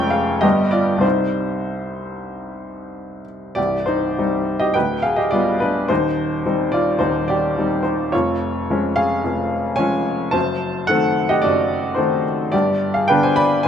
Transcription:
0.00 0.41 F1 medium
0.00 0.40 F2 medium
0.00 0.38 G#3 soft
0.00 0.39 C#4 soft
0.00 0.46 C#5 medium
0.00 0.11 G5 loud
0.10 0.40 G#4 medium
0.10 0.42 F5 medium
0.41 1.02 G1 medium
0.41 1.02 G2 medium
0.41 0.97 G3 soft
0.41 1.00 B3 soft
0.41 1.00 D4 medium
0.41 0.70 G4 medium
0.41 0.72 D#5 medium
0.71 1.01 F4 medium
0.71 1.03 D5 medium
0.98 3.50 C2 medium
0.98 3.51 G3 soft
0.98 3.51 C4 soft
0.98 3.25 C5 medium
1.02 3.22 D#4 medium
3.55 4.71 C1 soft
3.55 4.72 C2 medium
3.55 3.84 G4 medium
3.55 3.86 D5 medium
3.86 4.18 D#4 soft
3.86 4.60 C5 medium
4.19 4.72 G3 soft
4.19 4.72 C4 soft
4.19 4.72 D#4 medium
4.60 4.74 G4 medium
4.60 4.74 D#5 medium
4.74 5.87 D1 soft
4.74 5.87 D2 medium
4.74 5.02 B4 medium
4.74 5.03 G5 medium
5.02 5.17 G#4 medium
5.02 5.17 F5 medium
5.16 5.31 G4 medium
5.16 5.32 D#5 medium
5.31 5.86 G3 soft
5.31 5.87 B3 soft
5.31 5.59 F4 medium
5.31 5.60 D5 medium
5.60 5.88 D4 medium
5.60 5.89 B4 medium
5.88 6.98 D#1 soft
5.88 6.98 D#2 medium
5.88 6.44 D#4 medium
5.88 6.73 C5 medium
6.46 6.97 G3 soft
6.46 6.97 C4 soft
6.46 6.97 D#4 soft
6.72 6.99 F4 medium
6.72 7.00 D5 medium
6.99 8.09 D#1 soft
6.99 8.09 D#2 soft
6.99 7.26 D#4 medium
6.99 7.28 C5 medium
7.28 7.81 G4 medium
7.28 7.84 D5 medium
7.58 8.10 G3 soft
7.58 8.09 C4 soft
7.58 7.82 D#4 soft
7.83 8.10 D#4 medium
7.83 8.12 C5 medium
8.12 9.22 F1 soft
8.12 9.23 F2 medium
8.12 8.94 F4 medium
8.12 8.98 C#5 medium
8.70 9.21 F3 soft
8.70 9.21 G#3 soft
8.70 9.22 C#4 soft
8.96 9.75 G#4 medium
8.96 9.79 F5 medium
9.24 10.31 F1 medium
9.24 10.31 F2 soft
9.76 10.31 F3 soft
9.76 10.30 G#3 soft
9.76 10.31 C#4 medium
9.76 10.29 C#5 medium
9.76 10.33 G#5 medium
10.31 11.40 F#1 soft
10.31 11.40 F#2 medium
10.31 10.84 C5 medium
10.31 10.88 A5 medium
10.87 11.40 D#3 soft
10.87 11.40 A3 soft
10.87 11.40 C4 medium
10.87 11.27 A4 medium
10.87 11.29 F#5 medium
11.29 11.43 G4 medium
11.29 11.43 D#5 medium
11.42 12.50 F#1 soft
11.42 12.49 F#2 medium
11.42 11.94 F#4 medium
11.42 11.97 D5 medium
11.95 12.48 D#3 soft
11.95 12.49 A3 soft
11.95 12.49 C4 medium
11.95 12.22 D#4 soft
11.95 12.24 C5 medium
12.52 13.61 G1 soft
12.52 13.61 G2 medium
12.52 12.91 G4 medium
12.52 12.94 D5 medium
12.94 13.08 G#4 medium
12.94 13.08 F5 medium
13.08 13.60 D3 medium
13.08 13.61 B3 soft
13.08 13.61 D4 medium
13.08 13.22 B4 medium
13.08 13.22 G5 medium
13.23 13.36 C5 medium
13.23 13.37 G#5 medium
13.36 13.62 D5 medium
13.36 13.63 B5 medium
13.63 13.67 G#5 medium

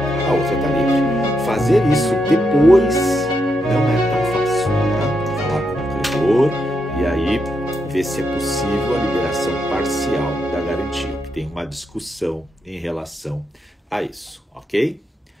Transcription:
0.00 0.52 C#3 soft
0.00 1.52 F3 soft
0.00 0.68 G#3 soft
0.00 0.19 D#4 medium
0.00 0.86 F4 soft
0.00 1.53 G#4 medium
0.00 1.52 C#5 soft
0.00 1.53 C#5 medium
0.00 1.53 F5 medium
0.00 1.58 G#5 soft
0.18 1.22 C#4 soft
0.18 0.53 F4 medium
0.18 0.26 G#4 soft
0.18 0.27 C#5 soft
0.18 0.27 F5 soft
0.36 1.39 G#4 soft
0.53 0.82 C#2 medium
0.53 1.58 C#3 soft
0.53 1.06 C#4 medium
0.70 1.04 G#3 soft
0.87 1.58 F4 soft
0.87 0.95 G#4 soft
0.87 0.96 C#5 soft
0.87 0.95 F5 soft
1.05 1.58 G#3 soft
1.05 1.23 A#3 medium
1.23 1.56 G#3 medium
1.23 2.25 C#4 soft
1.23 1.32 G#4 soft
1.23 1.31 C#5 medium
1.23 1.31 F5 soft
1.40 1.58 G#4 soft
1.56 1.85 A#1 medium
1.56 2.59 A#2 soft
1.56 3.59 F#3 medium
1.56 2.09 A#3 medium
1.56 3.61 F#4 medium
1.56 3.59 A#4 medium
1.56 3.59 C#5 medium
1.56 3.59 C#5 soft
1.56 3.62 F#5 medium
1.73 2.07 A#3 soft
1.90 2.93 F#4 soft
1.90 1.99 F#4 soft
1.90 1.99 C#5 soft
1.90 1.99 F#5 medium
2.08 2.16 F#3 medium
2.08 2.76 A#3 soft
2.26 2.60 G#3 medium
2.26 3.29 C#4 soft
2.26 2.35 F#4 soft
2.26 2.34 C#5 medium
2.26 2.34 F#5 soft
2.44 3.46 A#4 soft
2.60 2.88 A#1 medium
2.60 3.62 A#2 soft
2.60 2.94 A#3 medium
2.77 3.11 A#3 soft
2.94 3.46 C#4 medium
2.94 3.02 F#4 medium
2.94 3.96 F#4 soft
2.94 3.03 C#5 soft
2.94 3.02 F#5 soft
3.12 3.78 A#3 soft
3.29 3.38 F#4 soft
3.29 3.38 C#5 soft
3.29 3.37 F#5 soft
3.47 4.49 A#4 soft
3.62 3.91 A#1 medium
3.62 4.68 A#2 medium
3.62 4.67 F#3 soft
3.62 3.94 D#4 medium
3.62 4.28 F#4 medium
3.62 4.68 A#4 medium
3.62 5.39 C#5 soft
3.62 4.28 C#5 medium
3.62 4.68 F#5 soft
3.79 4.14 A#3 soft
3.96 4.15 F#4 medium
3.96 4.68 F#4 soft
3.96 4.06 F#4 soft
3.96 4.05 C#5 soft
3.96 4.05 F#5 soft
4.15 4.67 A#3 soft
4.15 4.33 F4 medium
4.32 5.40 C#4 soft
4.32 4.65 F#4 soft
4.32 4.66 F#4 medium
4.32 4.41 F#4 soft
4.32 4.65 C#5 soft
4.32 4.41 C#5 soft
4.32 4.42 F#5 soft
4.50 4.67 A#4 soft
4.66 4.95 G#1 medium
4.66 5.16 G#2 medium
4.66 5.37 G#2 soft
4.66 5.38 F3 soft
4.66 5.00 D#4 medium
4.66 5.40 G#4 soft
4.66 4.99 C#5 soft
4.66 4.99 F5 soft
4.66 5.75 G#5 soft
4.83 5.18 G#3 soft
5.00 5.38 C#4 medium
5.00 5.40 F4 soft
5.00 5.08 G#4 soft
5.00 5.09 C#5 soft
5.00 5.08 F5 soft
5.00 5.37 F5 soft
5.19 6.50 G#3 soft
5.19 5.28 C5 soft
5.37 5.69 G#1 soft
5.37 5.76 G#2 soft
5.37 5.74 F#3 soft
5.37 5.75 C4 medium
5.37 5.74 F#4 soft
5.37 5.74 A#4 soft
5.37 5.46 A#4 soft
5.37 5.74 A#4 soft
5.37 5.74 D#5 soft
5.37 5.46 D#5 soft
5.37 5.47 F#5 soft
5.57 5.76 F#4 soft
5.57 5.76 D#5 soft
5.74 6.06 C#2 soft
5.74 6.88 C#3 soft
5.74 6.08 F3 soft
5.74 7.63 C#4 medium
5.74 7.87 G#4 soft
5.74 7.83 G#4 soft
5.74 7.83 C#5 soft
5.74 7.86 F5 soft
5.74 7.83 G#5 soft
5.93 6.31 C#4 soft
6.12 6.67 F3 soft
6.12 7.26 F4 soft
6.12 6.20 G#4 soft
6.12 6.20 C#5 soft
6.12 6.21 F5 soft
6.32 7.07 C#4 soft
6.51 7.66 G#3 soft
6.51 6.59 G#4 soft
6.51 6.59 C#5 soft
6.51 6.60 F5 soft
6.71 6.88 F#3 soft
6.71 7.86 C#5 soft
6.88 7.20 C#2 soft
6.88 8.04 C#3 soft
6.88 7.27 G#3 soft
7.08 7.46 C#4 soft
7.26 7.88 F3 soft
7.26 8.25 F4 soft
7.26 7.35 G#4 soft
7.26 7.34 C#5 soft
7.26 7.35 F5 soft
7.47 8.18 C#4 soft
7.67 8.11 G#3 soft
7.67 7.76 G#4 soft
7.67 7.75 C#5 soft
7.67 7.75 F5 soft
7.87 8.04 C#3 soft
7.87 8.32 C#5 soft
8.04 11.06 C#2 soft
8.04 11.72 C#3 soft
8.04 11.95 C#3 soft
8.04 11.06 F3 soft
8.04 11.06 C#4 medium
8.04 11.06 F4 soft
8.04 11.06 G#4 soft
8.04 11.06 C#5 soft
8.04 11.06 F5 soft
8.04 11.06 G#5 soft
8.12 11.80 G#3 soft
8.19 11.83 C#4 soft
8.26 11.87 F4 soft
8.33 11.90 C#5 soft

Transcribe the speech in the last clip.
A outra está livre. Fazer isso depois não é tão fácil. Tá? Tem que falar com o credor e aí ver se é possível a liberação parcial da garantia, que tem uma discussão em relação a isso, ok?